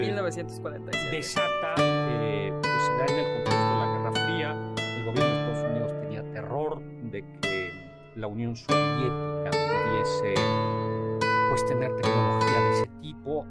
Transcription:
0.00 0.91 A2 soft
0.00 1.75 F#4 medium
0.00 0.68 A4 medium
0.93 2.65 E5 medium
1.36 1.78 D5 medium
1.77 4.32 D3 medium
1.77 3.63 D5 medium
2.63 4.68 B4 medium
3.08 3.50 A4 medium
3.46 5.17 A2 soft
3.51 5.70 A4 medium
4.15 5.76 F#5 medium
4.77 6.49 E5 medium
5.16 7.85 D3 soft
5.20 5.66 D5 medium
5.66 5.79 D#5 medium
5.79 5.92 D5 medium
5.92 6.05 D#5 medium
6.05 7.05 D5 medium
7.43 9.15 E5 medium
8.69 11.23 D3 soft
8.69 10.56 D5 medium
9.52 9.76 A4 medium
9.76 11.21 B4 medium
10.36 12.02 A2 soft
10.36 12.05 A4 medium
11.21 12.40 B4 medium
12.03 12.84 A2 soft
12.03 12.47 A4 medium
12.41 12.84 B4 medium
12.47 12.84 A4 medium

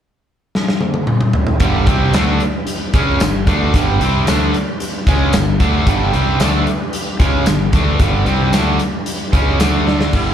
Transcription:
0.55 snare medium
0.68 snare medium
0.81 high tom medium
0.94 high tom medium
1.07 mid tom medium
1.21 mid tom medium
1.33 floor tom loud
1.47 floor tom loud
1.60 1.86 G1 medium
1.60 1.86 G2 medium
1.60 1.86 D3 loud
1.60 1.86 G3 loud
1.60 5.83 D4 medium
1.60 5.83 B4 medium
1.60 5.83 G5 medium
1.60 kick loud
1.60 closed hi-hat loud
1.87 2.12 C2 medium
1.87 2.13 C3 medium
1.87 2.13 G3 medium
1.87 2.13 C4 loud
1.87 kick loud
1.87 closed hi-hat medium
2.13 2.38 D2 medium
2.13 2.40 D3 medium
2.13 2.40 A3 loud
2.13 2.40 D4 loud
2.13 snare loud
2.13 closed hi-hat medium
2.13 tambourine loud
2.40 closed hi-hat medium
2.67 closed hi-hat loud
2.93 3.19 C#2 medium
2.93 3.20 C#3 medium
2.93 3.20 G#3 loud
2.93 3.21 C#4 loud
2.93 kick loud
2.93 closed hi-hat medium
3.20 3.45 G1 medium
3.20 3.42 G2 medium
3.20 3.43 D3 medium
3.20 snare loud
3.20 closed hi-hat loud
3.20 tambourine loud
3.47 3.72 D2 medium
3.47 3.73 D3 medium
3.47 3.74 A3 medium
3.47 3.74 D4 loud
3.47 kick loud
3.47 closed hi-hat medium
3.74 3.99 G1 medium
3.74 4.00 G2 loud
3.74 4.00 D3 loud
3.74 4.00 G3 loud
3.74 kick loud
3.74 closed hi-hat loud
4.01 4.25 C2 loud
4.01 4.26 C3 medium
4.01 4.27 G3 medium
4.01 4.27 C4 medium
4.01 closed hi-hat medium
4.27 4.52 D2 loud
4.27 4.53 D3 medium
4.27 4.53 A3 medium
4.27 4.54 D4 loud
4.27 snare loud
4.27 closed hi-hat medium
4.27 tambourine loud
4.54 closed hi-hat medium
4.80 closed hi-hat medium
5.07 5.32 C#2 medium
5.07 5.33 C#3 loud
5.07 5.33 G#3 medium
5.07 5.34 C#4 loud
5.07 kick loud
5.07 closed hi-hat medium
5.33 5.59 G1 medium
5.33 5.55 G2 medium
5.33 5.56 D3 medium
5.33 snare loud
5.33 closed hi-hat loud
5.33 tambourine loud
5.60 5.85 D2 medium
5.60 5.86 D3 medium
5.60 5.87 A3 medium
5.60 5.87 D4 medium
5.60 kick loud
5.60 closed hi-hat medium
5.86 6.11 G1 medium
5.86 6.13 G2 medium
5.86 6.13 D3 loud
5.86 6.13 G3 loud
5.86 9.56 D4 medium
5.86 9.56 G4 medium
5.86 9.56 B4 medium
5.86 kick loud
5.86 closed hi-hat loud
6.13 6.38 C2 loud
6.13 6.39 C3 medium
6.13 6.40 G3 medium
6.13 6.40 C4 loud
6.13 closed hi-hat medium
6.40 6.65 D2 loud
6.40 6.66 D3 loud
6.40 6.66 A3 medium
6.40 6.66 D4 loud
6.40 snare loud
6.40 closed hi-hat loud
6.40 tambourine loud
6.67 closed hi-hat medium
6.93 closed hi-hat loud
7.20 7.45 C#2 loud
7.20 7.46 C#3 loud
7.20 7.46 G#3 medium
7.20 7.46 C#4 loud
7.20 kick loud
7.20 closed hi-hat medium
7.46 7.71 G1 medium
7.46 7.68 G2 medium
7.46 7.68 D3 medium
7.46 snare loud
7.46 closed hi-hat loud
7.46 tambourine loud
7.73 7.98 D2 medium
7.73 7.99 D3 medium
7.73 7.99 A3 medium
7.73 8.00 D4 loud
7.73 kick loud
7.73 closed hi-hat medium
7.99 8.24 G1 loud
7.99 8.25 G2 loud
7.99 8.25 D3 loud
7.99 8.25 G3 loud
7.99 kick loud
7.99 closed hi-hat loud
8.25 8.51 C2 loud
8.25 8.52 C3 medium
8.25 8.52 G3 loud
8.25 8.52 C4 loud
8.25 closed hi-hat medium
8.52 8.78 D2 loud
8.52 8.78 D3 loud
8.52 8.79 A3 loud
8.52 8.79 D4 medium
8.52 snare loud
8.52 closed hi-hat medium
8.52 tambourine loud
8.79 closed hi-hat medium
9.06 closed hi-hat loud
9.33 9.58 C#2 medium
9.33 9.59 C#3 medium
9.33 9.59 G#3 loud
9.33 9.60 C#4 loud
9.33 kick loud
9.33 closed hi-hat medium
9.60 10.10 D2 medium
9.60 10.13 D3 medium
9.60 10.13 A3 medium
9.60 10.13 D4 medium
9.60 10.13 D4 loud
9.60 10.13 A4 medium
9.60 10.13 A5 medium
9.60 snare loud
9.60 closed hi-hat loud
9.60 tambourine loud
9.86 10.14 D4 medium
9.86 snare medium
10.01 snare loud
10.13 10.34 G1 medium
10.13 10.34 G2 medium
10.13 10.34 D3 medium
10.13 10.34 G3 loud
10.13 10.34 E4 loud
10.13 kick loud
10.13 crash medium

